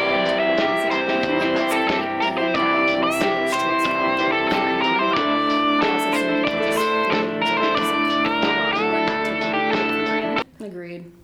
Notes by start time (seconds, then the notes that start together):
Already playing: C2 C3 E3 G3 C4 E4 D5
0.10 C4 E4 G4
0.26 closed hi-hat
0.40 E5
0.58 C3 G3 C4 E4 G4, snare, closed hi-hat
0.90 G3 C4 E4 G4 C5, closed hi-hat
1.08 C4 E4 G4, snare
1.23 E2 C3 E3 G3 C4 E4, kick, closed hi-hat
1.40 C4 E4 G4, snare
1.56 G3 C4 E4 G4, closed hi-hat
1.72 A4
1.88 G2 C3 G3 C4 E4 G4 A4, kick, snare, closed hi-hat
2.20 A1 G3 C4 E4 A#4, closed hi-hat
2.25 G4
2.37 E4 G4 C5
2.43 C4
2.54 C2 C3 E3 G3 C4 E4 D5, kick, closed hi-hat
2.58 C4 E4 G4
2.72 C4 E4 G4
2.87 closed hi-hat
3.03 E5
3.20 C3 G3 C4 E4 G4, snare, closed hi-hat
3.52 G3 C4 C5, closed hi-hat
3.56 E4 G4
3.70 C4 E4 G4
3.85 C2 C3 E3 G3 C4 E4, kick, closed hi-hat
4.01 C4 E4 G4
4.18 G3 C4 E4 G4, closed hi-hat
4.32 A4
4.48 C2 C3 G3 A4, kick, snare, closed hi-hat
4.52 C4 E4 G4
4.82 G3 C4 E4 G4 A#4, closed hi-hat
4.99 C4 E4 G4 C5
5.13 D2 D3 A3 D4 D5, kick, closed hi-hat
5.17 A3 D4 E4 A4
5.34 D4 E4 A4
5.50 closed hi-hat
5.81 D3 A3 D4 E4 A4, snare, closed hi-hat
6.13 A3 D4 E4 A4 C5, closed hi-hat
6.28 D4 E4 A4
6.45 E2 D3 A3 D4 D5, kick, closed hi-hat
6.49 E4
6.60 D4 E4 A4
6.65 snare
6.77 A3 D4 E4 A4 C5, closed hi-hat
7.10 A1 D3 A3 D4 E4 A4, kick, snare, closed hi-hat
7.41 C2 A3 D4 E4 A#4
7.46 A4, closed hi-hat
7.57 A4 C5
7.61 D4 E4, snare
7.75 D2 D3 A3 D4 E4 D5, kick, closed hi-hat
7.79 E4 A4
7.92 D4 E4 A4
8.10 closed hi-hat
8.25 A#4, kick
8.41 D3 D4 E4, snare, closed hi-hat
8.73 A3 D4 A4, closed hi-hat
8.77 E4 A4
8.90 D4 E4 A4
9.07 D2 D3 A3 D4 E4, kick, closed hi-hat
9.24 D4 E4 A4
9.41 A3 D4 E4 A4, closed hi-hat
9.54 G4
9.71 A1 D3 A3 D4 E4 A4, kick, snare, closed hi-hat
9.89 kick
10.05 G1 A3 D4 E4 A4, closed hi-hat
10.21 D4 E4 A4
10.36 G1 G2 D3 G3 B3 D4 B4, kick, closed hi-hat